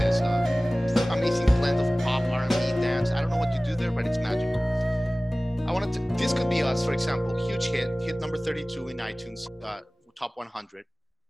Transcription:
0.00 1.44 A#1 medium
0.00 0.40 A#2 medium
0.00 0.44 A#2 medium
0.00 0.42 F3 medium
0.00 0.44 C4 medium
0.00 0.44 C#4 medium
0.00 0.45 F4 medium
0.00 0.21 C#5 medium
0.20 0.47 F5 medium
0.43 0.93 F3 medium
0.43 0.91 F3 medium
0.43 0.95 C4 medium
0.43 0.95 C#4 medium
0.43 0.96 F4 medium
0.43 0.63 D#5 medium
0.43 ride medium
0.63 0.70 D#5 medium
0.70 2.24 A#3 medium
0.70 0.75 D#5 medium
0.74 1.22 C#5 medium
0.95 1.42 F2 medium
0.95 1.21 F3 medium
0.95 1.21 C4 medium
0.95 1.21 C#4 medium
0.95 2.28 C#4 medium
0.95 1.19 F4 medium
0.95 snare medium
0.95 ride medium
1.20 1.46 C4 soft
1.20 1.46 C#4 soft
1.20 1.46 F4 soft
1.20 2.75 F4 soft
1.20 1.49 C5 medium
1.46 2.98 A#1 medium
1.46 1.98 A#2 medium
1.46 1.93 A#2 medium
1.46 1.97 F3 medium
1.46 1.99 C4 medium
1.46 1.99 C#4 medium
1.46 1.99 F4 medium
1.46 1.75 C#5 medium
1.46 kick medium
1.46 ride medium
1.73 1.98 D#5 medium
1.98 2.48 F3 medium
1.98 2.45 F3 medium
1.98 2.50 C4 medium
1.98 2.51 F4 medium
1.98 2.46 D#5 medium
1.98 ride medium
2.25 2.98 C4 medium
2.49 2.96 F2 medium
2.49 2.75 F3 medium
2.49 2.75 C4 medium
2.49 2.76 C#4 medium
2.49 4.04 C#4 soft
2.49 2.74 F4 medium
2.49 3.04 D#5 medium
2.49 snare medium
2.49 ride medium
2.75 3.01 C4 soft
2.75 3.02 C#4 soft
2.75 3.01 F4 soft
2.75 3.01 F4 medium
3.01 4.52 A#1 medium
3.01 3.47 A#2 medium
3.01 3.27 C#5 medium
3.29 3.74 F5 medium
3.52 3.98 F#3 medium
3.78 5.31 A#3 medium
4.03 4.50 A#2 medium
4.03 4.52 D#4 soft
4.03 4.27 D#5 medium
4.28 4.52 F#4 medium
4.28 5.53 D#5 medium
4.54 6.06 A#1 medium
4.54 5.01 A#2 medium
5.06 5.52 F#3 medium
5.32 6.06 A#3 soft
5.57 6.04 A#2 soft
5.57 6.06 D#4 soft
5.84 6.06 F#4 soft
6.09 9.71 A#1 medium
6.09 9.76 A#2 medium
6.09 6.25 A4 medium
6.14 9.81 F3 soft
6.19 9.86 C4 medium
6.24 9.91 C#4 soft
6.24 9.72 A#4 medium
6.29 9.96 F4 soft

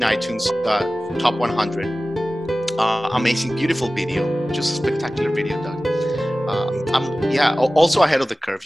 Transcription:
0.06 0.09 D3 medium
0.06 1.09 F3 soft
0.06 1.10 B3 soft
0.11 0.44 A4 medium
0.11 0.44 C5 medium
0.46 0.78 G4 medium
0.46 0.78 B4 medium
0.80 1.12 F4 medium
0.80 1.13 A4 medium
1.10 3.11 E3 medium
1.10 3.12 G3 soft
1.10 3.12 C4 medium
1.15 1.46 E4 medium
1.15 1.47 G4 medium
1.49 1.80 D4 medium
1.49 1.81 F4 medium
1.83 2.15 E4 medium
1.83 2.15 G4 medium
2.16 2.48 F4 medium
2.16 2.48 A4 medium
2.49 3.13 G4 medium
2.49 3.14 B4 medium
3.12 4.11 C3 medium
3.12 4.11 A3 medium
3.17 3.48 C4 medium
3.17 3.49 E4 loud
3.49 3.81 E4 medium
3.49 3.81 G4 medium
3.83 4.14 F4 medium
3.83 4.15 A4 medium
4.11 5.11 D3 medium
4.11 5.12 F3 medium
4.11 5.13 B3 medium
4.16 4.47 F4 medium
4.16 4.48 B4 loud
4.49 4.81 F4 medium
4.49 4.81 A4 medium
4.84 5.15 E4 medium
4.84 5.16 G4 loud
5.13 6.13 D3 medium
5.13 6.14 E3 medium
5.13 6.15 B3 medium
5.18 5.49 E4 medium
5.18 5.50 G#4 loud
5.50 5.83 F4 medium
5.50 5.83 A4 loud
5.85 6.17 G#4 medium
5.85 6.17 B4 loud
6.14 7.16 C3 medium
6.14 7.17 E3 medium
6.14 7.17 A3 medium
6.18 6.51 A4 medium
6.18 6.51 C5 loud
6.53 6.85 G4 medium
6.53 6.86 B4 loud
6.87 7.20 F4 medium
6.87 7.20 A4 loud
7.18 8.02 D3 medium
7.18 8.02 F3 medium
7.18 8.02 A#3 medium
7.22 7.90 D4 medium
7.22 7.91 G4 loud
7.95 8.02 D4 medium
7.95 8.02 F4 medium

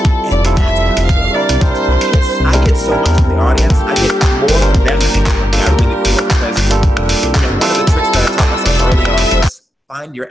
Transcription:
0.00 0.41 G3 medium
0.00 0.41 C4 medium
0.00 0.42 E4 medium
0.00 0.42 F4 medium
0.00 0.27 A4 medium
0.00 0.42 A4 loud
0.05 kick loud
0.05 closed hi-hat soft
0.31 0.90 F1 loud
0.31 0.43 D5 medium
0.44 1.32 G3 medium
0.44 1.32 C4 medium
0.44 1.33 E4 medium
0.44 1.33 F4 medium
0.44 1.33 A4 loud
0.44 closed hi-hat medium
0.57 1.06 E5 loud
0.57 kick loud
0.57 closed hi-hat soft
0.97 1.29 F1 medium
0.97 closed hi-hat medium
1.09 1.36 F5 loud
1.09 kick loud
1.09 closed hi-hat soft
1.35 1.58 G3 medium
1.35 1.58 C4 medium
1.35 1.59 D4 medium
1.35 1.59 E4 medium
1.35 1.59 A#4 medium
1.35 1.62 D5 medium
1.49 1.57 C2 medium
1.49 closed hi-hat medium
1.60 1.71 C2 medium
1.60 2.50 G3 medium
1.60 2.50 C4 medium
1.60 2.50 D4 medium
1.60 2.50 E4 medium
1.60 2.51 A#4 loud
1.60 2.66 C5 loud
1.60 kick loud
1.60 closed hi-hat soft
1.88 1.97 C2 medium
2.01 closed hi-hat medium
2.13 kick loud
2.13 closed hi-hat soft
2.40 2.72 C2 loud
2.53 2.89 G3 medium
2.53 2.89 C4 medium
2.53 2.89 D4 medium
2.53 2.90 E4 medium
2.53 2.90 A#4 loud
2.53 closed hi-hat medium
2.66 3.40 A#4 medium
2.66 kick loud
2.66 closed hi-hat soft
2.80 2.96 A#1 medium
2.91 3.02 G3 medium
2.91 3.02 C4 medium
2.91 3.02 D4 medium
2.91 3.02 E4 medium
2.91 3.03 A#4 loud
3.04 3.46 E2 medium
3.04 3.67 G3 medium
3.04 3.67 C4 medium
3.04 3.67 D4 medium
3.04 3.67 E4 medium
3.04 3.68 A#4 loud
3.04 closed hi-hat medium
3.18 kick loud
3.18 closed hi-hat soft
3.44 3.53 C2 medium
3.58 3.66 A#1 loud
3.58 closed hi-hat medium
3.69 3.79 G1 medium
3.69 4.58 G3 medium
3.69 4.59 A#3 medium
3.69 4.59 D4 medium
3.69 4.59 F4 medium
3.69 7.58 G4 medium
3.69 4.45 G4 medium
3.69 4.59 A4 loud
3.69 kick loud
3.69 closed hi-hat soft
3.96 4.06 G1 medium
3.96 open hi-hat loud
4.10 finger snap medium
4.10 closed hi-hat medium
4.22 kick loud
4.22 clap loud
4.22 closed hi-hat soft
4.48 5.07 G1 medium
4.48 4.75 C5 loud
4.48 open hi-hat medium
4.61 5.49 G3 medium
4.61 5.50 A#3 medium
4.61 5.50 D4 medium
4.61 5.50 F4 medium
4.61 5.50 A#4 loud
4.61 closed hi-hat medium
4.75 5.51 A#4 loud
4.75 kick loud
4.75 closed hi-hat soft
4.88 finger snap medium
5.01 open hi-hat loud
5.14 5.59 G1 medium
5.14 closed hi-hat medium
5.26 kick loud
5.26 clap loud
5.26 closed hi-hat soft
5.52 5.76 G3 medium
5.52 5.76 A#3 medium
5.52 5.76 D4 medium
5.52 5.76 F4 medium
5.52 5.76 A4 loud
5.52 6.27 A#4 medium
5.52 open hi-hat medium
5.66 5.75 D2 loud
5.66 closed hi-hat medium
5.78 5.88 G1 loud
5.78 6.67 G3 medium
5.78 6.67 A#3 medium
5.78 6.68 D4 medium
5.78 6.68 F4 medium
5.78 6.68 A#4 loud
5.78 kick loud
5.78 closed hi-hat medium
6.05 6.14 G1 medium
6.05 open hi-hat medium
6.19 finger snap medium
6.19 closed hi-hat medium
6.31 kick loud
6.31 clap loud
6.31 closed hi-hat medium
6.57 6.90 G1 loud
6.57 clap soft
6.57 open hi-hat medium
6.70 7.58 G3 loud
6.70 7.58 A#3 medium
6.70 7.59 D4 medium
6.70 7.59 F4 medium
6.70 7.59 A4 loud
6.70 closed hi-hat medium
6.83 kick loud
6.83 closed hi-hat medium
6.97 7.14 F1 medium
6.97 finger snap medium
7.09 open hi-hat loud
7.23 7.40 C2 loud
7.23 closed hi-hat medium
7.35 kick medium
7.35 clap loud
7.35 closed hi-hat soft
7.49 7.57 G1 medium
7.61 7.84 G3 medium
7.61 7.84 C4 medium
7.61 7.85 E4 medium
7.61 7.85 F4 medium
7.61 7.85 A4 loud
7.61 9.50 A4 medium
7.61 9.50 E6 medium
7.61 open hi-hat medium
7.75 closed hi-hat medium
7.87 7.97 F1 medium
7.87 8.76 G3 medium
7.87 8.76 C4 medium
7.87 8.76 E4 medium
7.87 8.77 F4 medium
7.87 8.36 A4 loud
7.87 8.77 A4 loud
7.87 kick loud
7.87 closed hi-hat medium
8.13 8.23 F1 medium
8.13 open hi-hat medium
8.27 finger snap medium
8.27 closed hi-hat medium
8.39 kick medium
8.39 clap loud
8.39 closed hi-hat medium
8.66 9.24 F1 loud
8.66 8.90 D5 loud
8.66 open hi-hat medium
8.78 9.50 G3 loud
8.78 9.50 C4 medium
8.78 9.50 E4 medium
8.78 9.50 F4 medium
8.78 9.50 A4 loud
8.78 closed hi-hat medium
8.92 9.40 E5 loud
8.92 kick loud
8.92 closed hi-hat medium
9.05 finger snap medium
9.18 open hi-hat loud
9.31 9.50 F1 medium
9.31 closed hi-hat medium
9.44 9.50 G5 loud
9.44 kick medium
9.44 clap loud
9.44 closed hi-hat medium

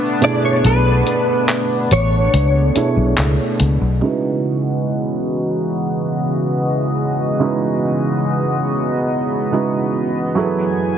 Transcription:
0.00 0.18 B2 medium
0.00 0.18 A3 medium
0.00 3.99 A3 medium
0.00 3.99 B3 medium
0.00 0.19 D4 medium
0.00 3.99 D4 loud
0.00 0.19 E4 medium
0.00 0.23 B4 medium
0.00 0.23 D5 medium
0.21 2.71 B2 medium
0.21 2.72 A3 medium
0.21 2.72 D4 medium
0.21 2.73 E4 medium
0.21 0.44 D5 loud
0.21 closed hi-hat medium
0.25 2.73 G#4 medium
0.45 0.64 C#5 medium
0.65 1.01 B1 loud
0.65 1.92 B4 loud
0.65 closed hi-hat medium
1.07 closed hi-hat medium
1.49 clap loud
1.49 closed hi-hat medium
1.91 2.28 A1 loud
1.91 3.57 C#5 medium
1.91 closed hi-hat medium
2.33 2.70 C#2 medium
2.33 closed hi-hat medium
2.75 4.02 B2 medium
2.75 4.03 A3 soft
2.75 4.03 D4 soft
2.75 4.02 E4 medium
2.75 4.03 G#4 medium
2.75 muted fingered electric bass stroke soft
2.75 closed hi-hat medium
2.97 3.15 B1 medium
3.17 3.36 C#2 loud
3.17 clap loud
3.17 closed hi-hat medium
3.60 3.79 C#2 medium
3.60 closed hi-hat medium
3.81 4.00 B1 medium
4.01 7.36 C#3 medium
4.01 10.32 C#3 medium
4.01 10.32 E3 medium
4.01 7.36 G#3 medium
4.01 10.32 G#3 medium
4.01 10.97 B3 medium
4.01 7.37 D#4 medium
4.01 7.37 E4 medium
4.01 10.32 F#4 medium
4.01 7.37 F#4 medium
4.01 10.32 D#5 medium
4.05 7.38 B4 medium
7.39 9.47 C#3 medium
7.39 9.48 G#3 medium
7.39 9.48 D#4 medium
7.39 9.48 E4 medium
7.39 9.49 F#4 medium
7.43 9.49 B4 medium
9.52 10.36 C#3 medium
9.52 10.36 G#3 medium
9.52 10.37 D#4 medium
9.52 10.35 E4 medium
9.52 10.37 F#4 medium
9.52 10.37 B4 medium
10.35 10.97 F#2 medium
10.35 10.97 E3 medium
10.35 10.97 F#3 medium
10.35 10.97 A3 medium
10.35 10.97 E4 medium
10.35 10.97 G#4 medium
10.35 10.97 A4 medium
10.35 10.97 G#5 medium
10.39 10.97 B4 medium

